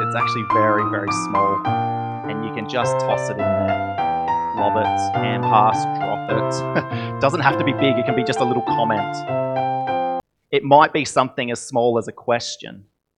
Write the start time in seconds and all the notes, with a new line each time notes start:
Already playing: A#2 D4 E6
0.20 D6
0.50 A2 D#4 C6
0.78 D#6
1.08 F2 D6
1.35 C6
1.65 A#2 D4 G5
2.24 D3
2.82 C3 C4 C5
3.10 D5
3.39 G2 E5
3.68 F5
3.98 E2 G5
4.28 A#5
4.57 G2 A5
4.85 G5
5.14 B2 D4 F5
5.43 A5
5.72 D3 G5
6.00 F5
6.29 C3 E4 C5
6.91 A#2
7.49 A2 F4 C5
7.78 E5
8.07 A3 F5
8.36 G5
8.67 D3 F4 A5
8.97 F5
9.27 C3 C4 E5
9.56 G5
9.87 F3 C4 C5 G5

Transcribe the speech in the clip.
It's actually very, very small. And you can just toss it in there, lob it, hand pass, drop it. Doesn't have to be big, it can be just a little comment. It might be something as small as a question.